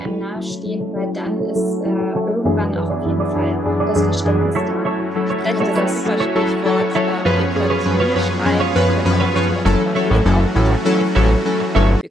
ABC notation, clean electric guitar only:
X:1
M:4/4
L:1/16
Q:1/4=100
K:F#m
V:1 name="Clean electric guitar"
[EAc] z2 [EAc] z [EAc] [EAc] z2 [EAc] [EAc] z3 [EAc] z | [EGd] z2 [EGd] z [EGd] [EGd] z2 [EGd] [EGd] z3 [EAc] z | [EAc] z2 [EAc] z [EAc] [EAc] z2 [EAc] [EAc] z3 [EAc] z | [^EBc] z2 [EBc] z [EBc] [EBc] z2 [EBc] [EBc] z2 [EBc] [EBc] z |
[EAc] z [EAc] [EAc] z6 [EAc] z3 [EAc] z |]